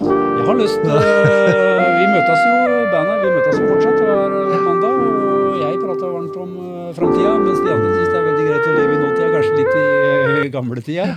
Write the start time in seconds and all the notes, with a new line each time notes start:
0.01 G2 D3 F3
0.05 A#3 G4
0.10 G4
0.66 A4
0.93 A#4
1.77 F3 G3 C4 A#4 F5
2.66 D5
3.24 C5
3.52 F2 C3 D#3 G3 D4 A4
4.14 G4
4.96 C3 D3 F3 C4 G4
7.01 A#2 F3 C4 D4 A4
7.06 G4
7.66 A4
8.51 A#4
8.73 F3 A#3 C4 F4
8.79 A4
9.66 C5
10.26 A#4